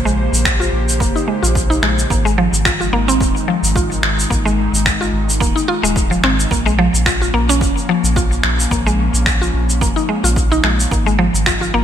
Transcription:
Already playing: A#1 C#3 A#3 G4 C5
0.05 G#3, cabasa
0.32 A#1, cabasa
0.45 finger snap, kick, cabasa
0.60 F4, cabasa
0.72 A#1
0.89 cabasa
1.00 F1 A#3, kick, cabasa
1.16 D#4, cabasa
1.28 G#3
1.43 A#1 F4, cabasa
1.55 kick, cabasa
1.70 D#4, cabasa
1.83 A#1 G#3, finger snap
1.99 cabasa
2.10 G#1 D#3 G#3 A#3 D#4, kick, cabasa
2.25 G#3, cabasa
2.38 F3
2.52 G#1, cabasa
2.65 F4, finger snap, kick, cabasa
2.80 F4, cabasa
2.93 G#1 A#3
3.08 C4, cabasa
3.20 D#1, kick, cabasa
3.36 cabasa
3.48 F3
3.63 G#1, cabasa
3.76 F4, kick, cabasa
3.92 cabasa
4.03 G#1, finger snap
4.19 cabasa
4.30 G#1 A#3, kick, cabasa
4.45 G#3, cabasa
4.73 G#1, cabasa
4.86 finger snap, kick, cabasa
5.01 F4, cabasa
5.13 G#1
5.29 cabasa
5.40 D#1 A#3, kick, cabasa
5.56 D#4, cabasa
5.68 F4
5.83 D#1 G#3, cabasa
5.96 kick, cabasa
6.11 F3, cabasa
6.23 G#1 C4, finger snap
6.40 cabasa
6.51 A#1 F3 A#3 C#4, kick, cabasa
6.66 G#3, cabasa
6.79 F3
6.94 A#1, cabasa
7.06 F4, finger snap, kick, cabasa
7.22 F4, cabasa
7.33 A#1 A#3
7.49 C#4, cabasa
7.61 F1, kick, cabasa
7.77 cabasa
7.89 F3
8.04 A#1, cabasa
8.16 F4, kick, cabasa
8.32 cabasa
8.43 A#1, finger snap
8.60 cabasa
8.71 A#1 A#3, kick, cabasa
8.86 G#3, cabasa
9.13 A#1, cabasa
9.26 finger snap, kick, cabasa
9.42 F4, cabasa
9.54 A#1
9.70 cabasa
9.81 F1 A#3, kick, cabasa
9.96 D#4, cabasa
10.09 G#3
10.24 A#1 F4, cabasa
10.36 kick, cabasa
10.52 D#4, cabasa
10.64 A#1 G#3, finger snap
10.80 cabasa
10.91 G#1 D#3 G#3 A#3 D#4, kick, cabasa
11.06 G#3, cabasa
11.19 F3
11.34 G#1, cabasa
11.46 F4, finger snap, kick, cabasa
11.61 F4, cabasa
11.74 G#1 A#3

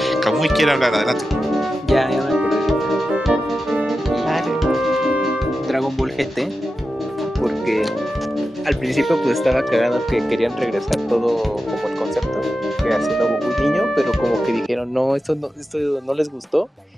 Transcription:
Already playing: C2 G4 C5
0.04 snare
0.10 G3 D#4, snare
0.24 snare
0.29 G3 D#4 A#4 C5 D5
0.34 D#5, snare
0.38 A#4 D5
0.43 snare
0.47 D2 F#3 D4 A4 D5, kick
0.58 G4
0.63 A#4
0.71 F#3 D4, snare
0.82 snare
0.87 A1 F#3 D4 F#4 A4
0.93 snare
1.10 F#3 D4, snare
1.19 D#4 F#4 G4, snare
1.24 D#4 G4 A4
1.30 D2 F#3 D4 F#4, kick
1.38 D#4 G4, snare
1.44 D4 F#4
1.49 F#3 D4, snare
1.61 snare
1.68 F#3 D4, snare
1.87 C2 G3 D#4 G4, kick
2.00 D4 F#4
2.08 G3 D#4, snare
2.19 snare
2.28 G2 G3 D#4 G4, snare
2.48 G3 D#4, snare
2.59 snare
2.68 C2 G3 D#4 G4 A#4, kick
2.79 snare
2.88 G3 D#4, snare
2.98 snare
3.07 G3 D#4 A4 C5
3.25 G1 A#3 D4 A#4 D5, kick
3.36 G4 A#4
3.45 A#3 D4, snare
3.58 snare
3.65 D2 A#3 D4 A4, snare
3.87 A#3 D4, snare
3.96 D#4 G4, snare
4.05 G1 A#3 D4 F#4, kick
4.16 snare
4.25 A#3 D4, snare
4.33 snare
4.42 A#3 D4 G4 A#4, snare
4.61 C2 C4 D#4 G4 C5, kick
4.73 snare
4.83 C4 D#4, snare
4.91 snare
5.01 G2 C4 D#4, snare
5.23 C4 D#4, snare
5.42 C2 C4 D#4, kick
5.51 snare
5.62 C4 D#4, snare
5.80 C4 D#4, snare
5.89 snare
5.99 C2, kick
6.09 snare
6.18 G3 D#4, snare
6.29 snare
6.39 G2, snare
6.49 snare
6.60 G3 D#4, snare
6.65 F#4
6.74 A4
6.79 C2, kick
6.85 G4
6.98 G3 D#4, snare
7.16 G3 D#4, snare
7.35 D2 A4, kick
7.45 snare
7.54 D4, snare
7.59 F#3 A#4
7.65 snare
7.73 A1, snare
7.78 C5
7.85 snare
7.95 D4 D5, snare
7.99 F#3
8.05 snare
8.15 D2, kick
8.35 F#3 D4, snare
8.54 F#3 D4, snare
8.63 snare
8.72 C2, kick
8.83 snare
8.92 G3 D#4, snare
8.97 A#4
9.02 snare
9.12 G2, snare
9.22 snare
9.32 G3 D#4 C5, snare
9.42 snare
9.52 C2 D5, kick
9.71 G3 D#4 C5, snare
9.90 G3 D#4 A#4, snare
9.98 snare
10.09 D2 A4, kick
10.18 snare
10.28 F#3 D4, snare
10.48 A1 F#4, snare
10.58 snare
10.70 F#3 D4 G4, snare
10.79 snare
10.87 D2 A4, kick
10.97 snare
11.07 F#3 D4 F#4, snare
11.27 F#3 D4, snare
11.36 snare
11.45 C2, kick
11.56 snare
11.66 G3 D#4 A4, snare
11.75 snare
11.85 G2, snare
11.95 snare
12.04 G3 D#4 A#4, snare
12.14 snare
12.23 C2 C5, kick
12.42 G3 D#4, snare
12.61 G3 D#4, snare
12.70 snare
12.79 D2 D5, kick
12.90 snare
12.99 F#3 D4, snare
13.03 D#5
13.08 snare
13.19 A1, snare
13.40 F#3 D4 D5, snare
13.50 snare
13.58 D2, kick
13.77 F#3 D4
13.96 F#3 D4, snare
14.05 snare
14.14 C2 C5, kick
14.23 snare
14.33 G3 D#4, snare
14.38 A#4
14.43 snare
14.53 G2 A4, snare
14.63 snare

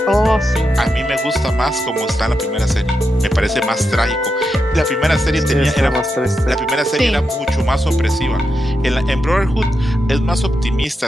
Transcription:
Already playing: C4 B4 B5
0.13 B1, shaker
0.25 B4 D5, kick, shaker
0.56 A4 E5, low woodblock, shaker
0.75 shaker
0.86 B1 A4, kick, shaker
1.04 E5
1.18 shaker
1.35 D2 F#4, low woodblock, shaker
1.48 kick, shaker
1.66 A5
1.79 shaker
1.96 A4, shaker
2.09 kick, cross-stick, low woodblock, shaker
2.27 B1 A4
2.39 B4, shaker
2.58 B1, shaker
2.70 B4, kick, shaker
2.89 low woodblock
3.01 A4, shaker
3.20 shaker
3.31 D2 A4, kick, shaker
3.49 E5
3.61 C5, low woodblock, shaker
3.80 G2 G4, shaker
3.91 B4, kick, shaker
4.11 A5
4.24 shaker
4.41 A4, low woodblock, shaker
4.52 A4, kick, cross-stick, shaker
4.71 D2 A4
4.84 B4, shaker
5.03 D2, shaker
5.15 C5, kick, low woodblock, shaker
5.45 A4, shaker
5.65 shaker
5.76 D2 A4, kick, shaker
5.94 E5, low woodblock
6.08 shaker
6.24 G2 G4, shaker
6.38 kick, shaker
6.55 A5
6.69 low woodblock, shaker
6.86 A4, shaker
6.99 kick, cross-stick, shaker
7.17 D2 A4
7.29 E5, shaker
7.48 D2 C5, low woodblock, shaker
7.60 C5, kick, shaker
7.90 E4, shaker
8.09 A5, shaker
8.19 A1 A2 B2 E3 A3 B3 D4 B5
8.23 G4
8.40 low woodblock
8.45 A3
8.78 G4
9.09 A4
9.62 low woodblock

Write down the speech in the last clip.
Oh, sí. A mí me gusta más como está en la primera serie. Me parece más mm. trágico. La primera serie tenía. Era, más La primera serie era mucho más opresiva. En, en, Brotherhood es más optimista.